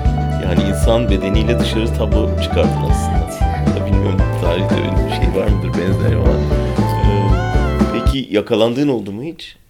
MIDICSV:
0, 0, Header, 1, 9, 480
1, 0, Start_track
1, 0, Tempo, 516796
1, 49, Time_signature, 4, 2, 24, 8
1, 7570, End_track
2, 0, Start_track
2, 0, Title_t, "Violin section"
2, 0, Program_c, 0, 48
2, 37, Note_on_c, 0, 90, 86
2, 42, Note_on_c, 0, 78, 80
2, 986, Note_off_c, 0, 90, 0
2, 988, Note_off_c, 0, 78, 0
2, 1013, Note_on_c, 0, 76, 88
2, 1016, Note_on_c, 0, 88, 96
2, 1954, Note_off_c, 0, 76, 0
2, 1955, Note_off_c, 0, 88, 0
2, 1964, Note_on_c, 0, 74, 87
2, 1965, Note_on_c, 0, 86, 86
2, 3144, Note_off_c, 0, 74, 0
2, 3144, Note_off_c, 0, 86, 0
2, 3169, Note_on_c, 0, 71, 75
2, 3173, Note_on_c, 0, 83, 85
2, 3876, Note_off_c, 0, 71, 0
2, 3878, Note_off_c, 0, 83, 0
2, 3881, Note_on_c, 0, 69, 90
2, 3883, Note_on_c, 0, 81, 90
2, 5061, Note_off_c, 0, 69, 0
2, 5063, Note_off_c, 0, 81, 0
2, 5100, Note_on_c, 0, 72, 79
2, 5101, Note_on_c, 0, 84, 91
2, 5790, Note_off_c, 0, 84, 0
2, 5800, Note_off_c, 0, 72, 0
2, 5801, Note_on_c, 0, 84, 113
2, 5803, Note_on_c, 0, 60, 90
2, 7570, Note_off_c, 0, 60, 0
2, 7570, Note_off_c, 0, 84, 0
2, 7570, End_track
3, 0, Start_track
3, 0, Title_t, "Harmonica"
3, 0, Program_c, 1, 22
3, 6326, Note_on_c, 1, 81, 109
3, 6756, Note_off_c, 1, 81, 0
3, 6792, Note_on_c, 1, 78, 107
3, 7135, Note_off_c, 1, 78, 0
3, 7135, Note_on_c, 1, 76, 107
3, 7256, Note_off_c, 1, 76, 0
3, 7256, Note_on_c, 1, 76, 102
3, 7570, Note_off_c, 1, 76, 0
3, 7570, End_track
4, 0, Start_track
4, 0, Title_t, "Grand piano"
4, 0, Program_c, 2, 0
4, 37, Note_on_c, 2, 57, 58
4, 44, Note_on_c, 2, 59, 46
4, 52, Note_on_c, 2, 78, 62
4, 148, Note_off_c, 2, 78, 0
4, 162, Note_on_c, 2, 78, 93
4, 277, Note_off_c, 2, 78, 0
4, 289, Note_on_c, 2, 76, 92
4, 513, Note_off_c, 2, 76, 0
4, 528, Note_on_c, 2, 74, 92
4, 652, Note_on_c, 2, 76, 92
4, 653, Note_off_c, 2, 74, 0
4, 770, Note_on_c, 2, 74, 84
4, 775, Note_off_c, 2, 76, 0
4, 866, Note_off_c, 2, 74, 0
4, 880, Note_on_c, 2, 74, 90
4, 991, Note_off_c, 2, 57, 0
4, 995, Note_off_c, 2, 59, 0
4, 1005, Note_on_c, 2, 57, 47
4, 1009, Note_on_c, 2, 59, 42
4, 1013, Note_on_c, 2, 66, 51
4, 1130, Note_on_c, 2, 76, 97
4, 1133, Note_off_c, 2, 74, 0
4, 1224, Note_off_c, 2, 57, 0
4, 1226, Note_off_c, 2, 59, 0
4, 1228, Note_off_c, 2, 66, 0
4, 1367, Note_on_c, 2, 74, 92
4, 1378, Note_off_c, 2, 76, 0
4, 1603, Note_on_c, 2, 71, 79
4, 1617, Note_off_c, 2, 74, 0
4, 1830, Note_off_c, 2, 71, 0
4, 1955, Note_on_c, 2, 55, 52
4, 1962, Note_on_c, 2, 62, 49
4, 1967, Note_on_c, 2, 66, 58
4, 1968, Note_on_c, 2, 74, 92
4, 2205, Note_on_c, 2, 76, 105
4, 2217, Note_off_c, 2, 74, 0
4, 2282, Note_off_c, 2, 55, 0
4, 2286, Note_off_c, 2, 62, 0
4, 2289, Note_off_c, 2, 66, 0
4, 2326, Note_on_c, 2, 78, 94
4, 2332, Note_off_c, 2, 76, 0
4, 2452, Note_on_c, 2, 79, 91
4, 2453, Note_off_c, 2, 78, 0
4, 2564, Note_on_c, 2, 81, 93
4, 2575, Note_off_c, 2, 79, 0
4, 2690, Note_on_c, 2, 79, 91
4, 2692, Note_off_c, 2, 81, 0
4, 2800, Note_off_c, 2, 79, 0
4, 2814, Note_on_c, 2, 79, 90
4, 2917, Note_on_c, 2, 78, 93
4, 2924, Note_off_c, 2, 79, 0
4, 3045, Note_on_c, 2, 76, 91
4, 3048, Note_off_c, 2, 78, 0
4, 3171, Note_on_c, 2, 79, 106
4, 3172, Note_off_c, 2, 76, 0
4, 3283, Note_off_c, 2, 79, 0
4, 3284, Note_on_c, 2, 78, 92
4, 3399, Note_off_c, 2, 78, 0
4, 3409, Note_on_c, 2, 76, 80
4, 3478, Note_off_c, 2, 76, 0
4, 3492, Note_on_c, 2, 76, 62
4, 3527, Note_off_c, 2, 76, 0
4, 3528, Note_on_c, 2, 74, 84
4, 3574, Note_off_c, 2, 74, 0
4, 3647, Note_on_c, 2, 71, 75
4, 3773, Note_off_c, 2, 71, 0
4, 3774, Note_on_c, 2, 69, 83
4, 3896, Note_off_c, 2, 69, 0
4, 3898, Note_on_c, 2, 72, 93
4, 4136, Note_on_c, 2, 71, 89
4, 4142, Note_off_c, 2, 72, 0
4, 4257, Note_off_c, 2, 71, 0
4, 4267, Note_on_c, 2, 74, 81
4, 4383, Note_off_c, 2, 74, 0
4, 4386, Note_on_c, 2, 72, 95
4, 4502, Note_off_c, 2, 72, 0
4, 4507, Note_on_c, 2, 76, 90
4, 4606, Note_on_c, 2, 55, 61
4, 4611, Note_on_c, 2, 57, 52
4, 4612, Note_off_c, 2, 76, 0
4, 4619, Note_on_c, 2, 60, 64
4, 4626, Note_on_c, 2, 76, 78
4, 4742, Note_off_c, 2, 76, 0
4, 4751, Note_on_c, 2, 78, 104
4, 5188, Note_off_c, 2, 78, 0
4, 5292, Note_off_c, 2, 55, 0
4, 5295, Note_off_c, 2, 57, 0
4, 5299, Note_off_c, 2, 60, 0
4, 5799, Note_on_c, 2, 57, 91
4, 5800, Note_on_c, 2, 62, 71
4, 5806, Note_on_c, 2, 66, 85
4, 5814, Note_on_c, 2, 74, 104
4, 5815, Note_on_c, 2, 69, 77
4, 5943, Note_off_c, 2, 57, 0
4, 5943, Note_off_c, 2, 62, 0
4, 5947, Note_off_c, 2, 66, 0
4, 5951, Note_off_c, 2, 69, 0
4, 5951, Note_off_c, 2, 74, 0
4, 6035, Note_on_c, 2, 57, 81
4, 6040, Note_on_c, 2, 62, 82
4, 6046, Note_on_c, 2, 66, 80
4, 6047, Note_on_c, 2, 69, 79
4, 6050, Note_on_c, 2, 74, 94
4, 6596, Note_off_c, 2, 57, 0
4, 6598, Note_off_c, 2, 62, 0
4, 6601, Note_off_c, 2, 66, 0
4, 6602, Note_off_c, 2, 69, 0
4, 6603, Note_off_c, 2, 74, 0
4, 6991, Note_on_c, 2, 57, 78
4, 6993, Note_on_c, 2, 66, 71
4, 6994, Note_on_c, 2, 62, 67
4, 7003, Note_on_c, 2, 69, 70
4, 7003, Note_on_c, 2, 74, 87
4, 7415, Note_off_c, 2, 57, 0
4, 7417, Note_off_c, 2, 62, 0
4, 7417, Note_off_c, 2, 66, 0
4, 7421, Note_off_c, 2, 69, 0
4, 7422, Note_off_c, 2, 74, 0
4, 7570, End_track
5, 0, Start_track
5, 0, Title_t, "Hollow-body jazz guitar"
5, 0, Program_c, 3, 26
5, 1130, Note_on_c, 3, 74, 80
5, 1135, Note_on_c, 3, 71, 62
5, 1236, Note_off_c, 3, 71, 0
5, 1244, Note_off_c, 3, 74, 0
5, 1247, Note_on_c, 3, 71, 83
5, 1257, Note_on_c, 3, 67, 64
5, 1361, Note_off_c, 3, 67, 0
5, 1363, Note_off_c, 3, 71, 0
5, 1374, Note_on_c, 3, 64, 67
5, 1375, Note_on_c, 3, 67, 63
5, 1942, Note_off_c, 3, 67, 0
5, 1943, Note_off_c, 3, 64, 0
5, 4371, Note_on_c, 3, 62, 66
5, 4375, Note_on_c, 3, 66, 61
5, 4484, Note_off_c, 3, 62, 0
5, 4485, Note_off_c, 3, 66, 0
5, 4488, Note_on_c, 3, 64, 83
5, 4497, Note_on_c, 3, 60, 72
5, 4603, Note_off_c, 3, 64, 0
5, 4608, Note_off_c, 3, 60, 0
5, 4620, Note_on_c, 3, 67, 87
5, 4627, Note_on_c, 3, 64, 73
5, 4730, Note_off_c, 3, 67, 0
5, 4733, Note_off_c, 3, 64, 0
5, 4737, Note_on_c, 3, 69, 91
5, 4742, Note_on_c, 3, 66, 74
5, 4848, Note_off_c, 3, 69, 0
5, 4851, Note_off_c, 3, 66, 0
5, 4856, Note_on_c, 3, 67, 70
5, 4861, Note_on_c, 3, 71, 76
5, 4968, Note_off_c, 3, 67, 0
5, 4968, Note_off_c, 3, 71, 0
5, 4971, Note_on_c, 3, 72, 80
5, 4976, Note_on_c, 3, 69, 68
5, 5655, Note_off_c, 3, 72, 0
5, 5657, Note_off_c, 3, 69, 0
5, 7570, End_track
6, 0, Start_track
6, 0, Title_t, "Horn section"
6, 0, Program_c, 4, 61
6, 3894, Note_on_c, 4, 52, 98
6, 3895, Note_on_c, 4, 55, 101
6, 3895, Note_on_c, 4, 60, 96
6, 3895, Note_on_c, 4, 67, 110
6, 4235, Note_off_c, 4, 52, 0
6, 4235, Note_off_c, 4, 55, 0
6, 4235, Note_off_c, 4, 60, 0
6, 4235, Note_off_c, 4, 67, 0
6, 5814, Note_on_c, 4, 66, 85
6, 5815, Note_on_c, 4, 57, 88
6, 5815, Note_on_c, 4, 60, 97
6, 5815, Note_on_c, 4, 72, 106
6, 7570, Note_off_c, 4, 57, 0
6, 7570, Note_off_c, 4, 60, 0
6, 7570, Note_off_c, 4, 66, 0
6, 7570, Note_off_c, 4, 72, 0
6, 7570, End_track
7, 0, Start_track
7, 0, Title_t, "Tonewheel organ"
7, 0, Program_c, 5, 16
7, 0, Note_on_c, 5, 50, 58
7, 0, Note_on_c, 5, 69, 70
7, 48, Note_on_c, 5, 59, 64
7, 52, Note_on_c, 5, 55, 58
7, 1932, Note_off_c, 5, 69, 0
7, 1975, Note_on_c, 5, 64, 74
7, 3852, Note_off_c, 5, 50, 0
7, 3854, Note_off_c, 5, 59, 0
7, 3856, Note_off_c, 5, 55, 0
7, 3874, Note_off_c, 5, 64, 0
7, 3903, Note_on_c, 5, 60, 63
7, 3905, Note_on_c, 5, 52, 64
7, 3905, Note_on_c, 5, 57, 55
7, 3907, Note_on_c, 5, 67, 74
7, 5797, Note_off_c, 5, 60, 0
7, 5798, Note_off_c, 5, 52, 0
7, 5798, Note_off_c, 5, 57, 0
7, 5799, Note_off_c, 5, 67, 0
7, 5809, Note_on_c, 5, 57, 54
7, 5809, Note_on_c, 5, 66, 79
7, 5810, Note_on_c, 5, 50, 69
7, 5813, Note_on_c, 5, 54, 63
7, 7570, Note_off_c, 5, 50, 0
7, 7570, Note_off_c, 5, 54, 0
7, 7570, Note_off_c, 5, 57, 0
7, 7570, Note_off_c, 5, 66, 0
7, 7570, End_track
8, 0, Start_track
8, 0, Title_t, "Picked electric bass"
8, 0, Program_c, 6, 34
8, 53, Note_on_c, 6, 38, 96
8, 335, Note_off_c, 6, 38, 0
8, 409, Note_on_c, 6, 38, 70
8, 775, Note_on_c, 6, 35, 83
8, 789, Note_off_c, 6, 38, 0
8, 1057, Note_off_c, 6, 35, 0
8, 1249, Note_on_c, 6, 38, 78
8, 1344, Note_off_c, 6, 38, 0
8, 1363, Note_on_c, 6, 38, 83
8, 1461, Note_off_c, 6, 38, 0
8, 1490, Note_on_c, 6, 36, 91
8, 1727, Note_off_c, 6, 36, 0
8, 1727, Note_on_c, 6, 38, 72
8, 1918, Note_off_c, 6, 38, 0
8, 1967, Note_on_c, 6, 40, 108
8, 2253, Note_off_c, 6, 40, 0
8, 2337, Note_on_c, 6, 40, 82
8, 2429, Note_off_c, 6, 40, 0
8, 2458, Note_on_c, 6, 38, 97
8, 2644, Note_off_c, 6, 38, 0
8, 2692, Note_on_c, 6, 40, 93
8, 2975, Note_off_c, 6, 40, 0
8, 3165, Note_on_c, 6, 40, 91
8, 3262, Note_off_c, 6, 40, 0
8, 3310, Note_on_c, 6, 38, 89
8, 3397, Note_off_c, 6, 38, 0
8, 3428, Note_on_c, 6, 30, 87
8, 3610, Note_off_c, 6, 30, 0
8, 3646, Note_on_c, 6, 31, 89
8, 3837, Note_off_c, 6, 31, 0
8, 3894, Note_on_c, 6, 33, 113
8, 4176, Note_off_c, 6, 33, 0
8, 4253, Note_on_c, 6, 33, 81
8, 4347, Note_off_c, 6, 33, 0
8, 4377, Note_on_c, 6, 31, 88
8, 4613, Note_off_c, 6, 31, 0
8, 4613, Note_on_c, 6, 33, 91
8, 4895, Note_off_c, 6, 33, 0
8, 5096, Note_on_c, 6, 33, 96
8, 5188, Note_off_c, 6, 33, 0
8, 5224, Note_on_c, 6, 35, 84
8, 5313, Note_off_c, 6, 35, 0
8, 5458, Note_on_c, 6, 33, 91
8, 5550, Note_off_c, 6, 33, 0
8, 5581, Note_on_c, 6, 45, 91
8, 5766, Note_off_c, 6, 45, 0
8, 5816, Note_on_c, 6, 38, 125
8, 6002, Note_off_c, 6, 38, 0
8, 6052, Note_on_c, 6, 35, 93
8, 6240, Note_off_c, 6, 35, 0
8, 6290, Note_on_c, 6, 33, 84
8, 6479, Note_off_c, 6, 33, 0
8, 6534, Note_on_c, 6, 45, 81
8, 6776, Note_on_c, 6, 33, 110
8, 6790, Note_off_c, 6, 45, 0
8, 6962, Note_off_c, 6, 33, 0
8, 7008, Note_on_c, 6, 36, 82
8, 7292, Note_off_c, 6, 36, 0
8, 7490, Note_on_c, 6, 35, 84
8, 7570, Note_off_c, 6, 35, 0
8, 7570, End_track
9, 0, Start_track
9, 0, Title_t, "Drums"
9, 40, Note_on_c, 9, 54, 38
9, 49, Note_on_c, 9, 36, 105
9, 49, Note_on_c, 9, 42, 104
9, 133, Note_off_c, 9, 54, 0
9, 141, Note_off_c, 9, 36, 0
9, 142, Note_off_c, 9, 42, 0
9, 178, Note_on_c, 9, 38, 35
9, 271, Note_off_c, 9, 38, 0
9, 288, Note_on_c, 9, 54, 49
9, 294, Note_on_c, 9, 42, 62
9, 381, Note_off_c, 9, 54, 0
9, 387, Note_off_c, 9, 42, 0
9, 526, Note_on_c, 9, 39, 79
9, 526, Note_on_c, 9, 54, 82
9, 531, Note_on_c, 9, 42, 90
9, 532, Note_on_c, 9, 38, 99
9, 619, Note_off_c, 9, 39, 0
9, 619, Note_off_c, 9, 54, 0
9, 624, Note_off_c, 9, 42, 0
9, 625, Note_off_c, 9, 38, 0
9, 770, Note_on_c, 9, 36, 99
9, 772, Note_on_c, 9, 42, 78
9, 777, Note_on_c, 9, 54, 58
9, 863, Note_off_c, 9, 36, 0
9, 865, Note_off_c, 9, 42, 0
9, 870, Note_off_c, 9, 54, 0
9, 1004, Note_on_c, 9, 42, 77
9, 1011, Note_on_c, 9, 36, 80
9, 1015, Note_on_c, 9, 54, 52
9, 1097, Note_off_c, 9, 42, 0
9, 1104, Note_off_c, 9, 36, 0
9, 1108, Note_off_c, 9, 54, 0
9, 1244, Note_on_c, 9, 54, 30
9, 1245, Note_on_c, 9, 36, 90
9, 1247, Note_on_c, 9, 42, 91
9, 1337, Note_off_c, 9, 54, 0
9, 1338, Note_off_c, 9, 36, 0
9, 1340, Note_off_c, 9, 42, 0
9, 1476, Note_on_c, 9, 42, 84
9, 1486, Note_on_c, 9, 38, 122
9, 1491, Note_on_c, 9, 39, 104
9, 1491, Note_on_c, 9, 54, 108
9, 1569, Note_off_c, 9, 42, 0
9, 1579, Note_off_c, 9, 38, 0
9, 1584, Note_off_c, 9, 39, 0
9, 1584, Note_off_c, 9, 54, 0
9, 1725, Note_on_c, 9, 42, 73
9, 1729, Note_on_c, 9, 54, 53
9, 1818, Note_off_c, 9, 42, 0
9, 1822, Note_off_c, 9, 54, 0
9, 1965, Note_on_c, 9, 42, 104
9, 1968, Note_on_c, 9, 36, 109
9, 2058, Note_off_c, 9, 42, 0
9, 2061, Note_off_c, 9, 36, 0
9, 2095, Note_on_c, 9, 38, 36
9, 2188, Note_off_c, 9, 38, 0
9, 2205, Note_on_c, 9, 54, 56
9, 2208, Note_on_c, 9, 38, 31
9, 2211, Note_on_c, 9, 42, 69
9, 2297, Note_off_c, 9, 54, 0
9, 2301, Note_off_c, 9, 38, 0
9, 2303, Note_off_c, 9, 42, 0
9, 2332, Note_on_c, 9, 38, 35
9, 2425, Note_off_c, 9, 38, 0
9, 2446, Note_on_c, 9, 39, 81
9, 2446, Note_on_c, 9, 54, 81
9, 2450, Note_on_c, 9, 42, 89
9, 2451, Note_on_c, 9, 38, 105
9, 2539, Note_off_c, 9, 39, 0
9, 2539, Note_off_c, 9, 54, 0
9, 2543, Note_off_c, 9, 42, 0
9, 2544, Note_off_c, 9, 38, 0
9, 2689, Note_on_c, 9, 36, 102
9, 2689, Note_on_c, 9, 42, 67
9, 2699, Note_on_c, 9, 54, 52
9, 2782, Note_off_c, 9, 36, 0
9, 2782, Note_off_c, 9, 42, 0
9, 2792, Note_off_c, 9, 54, 0
9, 2926, Note_on_c, 9, 42, 71
9, 2931, Note_on_c, 9, 36, 78
9, 2935, Note_on_c, 9, 54, 48
9, 3019, Note_off_c, 9, 42, 0
9, 3024, Note_off_c, 9, 36, 0
9, 3028, Note_off_c, 9, 54, 0
9, 3166, Note_on_c, 9, 36, 90
9, 3169, Note_on_c, 9, 42, 84
9, 3171, Note_on_c, 9, 54, 30
9, 3259, Note_off_c, 9, 36, 0
9, 3262, Note_off_c, 9, 42, 0
9, 3264, Note_off_c, 9, 54, 0
9, 3399, Note_on_c, 9, 42, 78
9, 3409, Note_on_c, 9, 38, 109
9, 3412, Note_on_c, 9, 39, 107
9, 3412, Note_on_c, 9, 54, 101
9, 3492, Note_off_c, 9, 42, 0
9, 3502, Note_off_c, 9, 38, 0
9, 3505, Note_off_c, 9, 39, 0
9, 3505, Note_off_c, 9, 54, 0
9, 3645, Note_on_c, 9, 42, 73
9, 3646, Note_on_c, 9, 36, 91
9, 3656, Note_on_c, 9, 54, 49
9, 3738, Note_off_c, 9, 42, 0
9, 3739, Note_off_c, 9, 36, 0
9, 3749, Note_off_c, 9, 54, 0
9, 3881, Note_on_c, 9, 54, 37
9, 3885, Note_on_c, 9, 42, 109
9, 3890, Note_on_c, 9, 36, 117
9, 3974, Note_off_c, 9, 54, 0
9, 3978, Note_off_c, 9, 42, 0
9, 3982, Note_off_c, 9, 36, 0
9, 4123, Note_on_c, 9, 54, 54
9, 4133, Note_on_c, 9, 36, 71
9, 4133, Note_on_c, 9, 38, 31
9, 4135, Note_on_c, 9, 42, 62
9, 4216, Note_off_c, 9, 54, 0
9, 4225, Note_off_c, 9, 36, 0
9, 4226, Note_off_c, 9, 38, 0
9, 4228, Note_off_c, 9, 42, 0
9, 4253, Note_on_c, 9, 38, 35
9, 4346, Note_off_c, 9, 38, 0
9, 4360, Note_on_c, 9, 39, 87
9, 4360, Note_on_c, 9, 54, 87
9, 4372, Note_on_c, 9, 42, 106
9, 4374, Note_on_c, 9, 38, 109
9, 4453, Note_off_c, 9, 39, 0
9, 4453, Note_off_c, 9, 54, 0
9, 4465, Note_off_c, 9, 42, 0
9, 4467, Note_off_c, 9, 38, 0
9, 4612, Note_on_c, 9, 36, 95
9, 4613, Note_on_c, 9, 42, 76
9, 4617, Note_on_c, 9, 54, 53
9, 4705, Note_off_c, 9, 36, 0
9, 4705, Note_off_c, 9, 42, 0
9, 4710, Note_off_c, 9, 54, 0
9, 4846, Note_on_c, 9, 54, 49
9, 4849, Note_on_c, 9, 42, 79
9, 4854, Note_on_c, 9, 36, 87
9, 4939, Note_off_c, 9, 54, 0
9, 4942, Note_off_c, 9, 42, 0
9, 4947, Note_off_c, 9, 36, 0
9, 5085, Note_on_c, 9, 54, 28
9, 5090, Note_on_c, 9, 36, 97
9, 5095, Note_on_c, 9, 42, 81
9, 5178, Note_off_c, 9, 54, 0
9, 5183, Note_off_c, 9, 36, 0
9, 5188, Note_off_c, 9, 42, 0
9, 5331, Note_on_c, 9, 39, 111
9, 5331, Note_on_c, 9, 54, 95
9, 5334, Note_on_c, 9, 38, 57
9, 5423, Note_off_c, 9, 39, 0
9, 5423, Note_off_c, 9, 54, 0
9, 5427, Note_off_c, 9, 38, 0
9, 5488, Note_on_c, 9, 45, 64
9, 5568, Note_on_c, 9, 54, 50
9, 5581, Note_off_c, 9, 45, 0
9, 5647, Note_on_c, 9, 43, 102
9, 5661, Note_off_c, 9, 54, 0
9, 5740, Note_off_c, 9, 43, 0
9, 5808, Note_on_c, 9, 49, 102
9, 5812, Note_on_c, 9, 36, 116
9, 5901, Note_off_c, 9, 49, 0
9, 5905, Note_off_c, 9, 36, 0
9, 5942, Note_on_c, 9, 38, 40
9, 6035, Note_off_c, 9, 38, 0
9, 6047, Note_on_c, 9, 54, 59
9, 6054, Note_on_c, 9, 36, 82
9, 6057, Note_on_c, 9, 38, 33
9, 6059, Note_on_c, 9, 42, 70
9, 6140, Note_off_c, 9, 54, 0
9, 6147, Note_off_c, 9, 36, 0
9, 6150, Note_off_c, 9, 38, 0
9, 6152, Note_off_c, 9, 42, 0
9, 6181, Note_on_c, 9, 38, 36
9, 6273, Note_off_c, 9, 38, 0
9, 6284, Note_on_c, 9, 39, 84
9, 6284, Note_on_c, 9, 54, 84
9, 6297, Note_on_c, 9, 42, 103
9, 6299, Note_on_c, 9, 38, 102
9, 6376, Note_off_c, 9, 39, 0
9, 6376, Note_off_c, 9, 54, 0
9, 6390, Note_off_c, 9, 42, 0
9, 6392, Note_off_c, 9, 38, 0
9, 6533, Note_on_c, 9, 36, 104
9, 6534, Note_on_c, 9, 54, 56
9, 6537, Note_on_c, 9, 42, 79
9, 6626, Note_off_c, 9, 36, 0
9, 6627, Note_off_c, 9, 54, 0
9, 6630, Note_off_c, 9, 42, 0
9, 6764, Note_on_c, 9, 54, 56
9, 6775, Note_on_c, 9, 42, 76
9, 6776, Note_on_c, 9, 36, 85
9, 6857, Note_off_c, 9, 54, 0
9, 6868, Note_off_c, 9, 42, 0
9, 6869, Note_off_c, 9, 36, 0
9, 7001, Note_on_c, 9, 54, 32
9, 7009, Note_on_c, 9, 36, 90
9, 7019, Note_on_c, 9, 42, 89
9, 7094, Note_off_c, 9, 54, 0
9, 7102, Note_off_c, 9, 36, 0
9, 7112, Note_off_c, 9, 42, 0
9, 7240, Note_on_c, 9, 42, 76
9, 7245, Note_on_c, 9, 39, 116
9, 7245, Note_on_c, 9, 54, 102
9, 7250, Note_on_c, 9, 38, 117
9, 7333, Note_off_c, 9, 42, 0
9, 7338, Note_off_c, 9, 39, 0
9, 7338, Note_off_c, 9, 54, 0
9, 7343, Note_off_c, 9, 38, 0
9, 7486, Note_on_c, 9, 36, 101
9, 7486, Note_on_c, 9, 54, 50
9, 7490, Note_on_c, 9, 42, 77
9, 7570, Note_off_c, 9, 36, 0
9, 7570, Note_off_c, 9, 42, 0
9, 7570, Note_off_c, 9, 54, 0
9, 7570, End_track
0, 0, End_of_file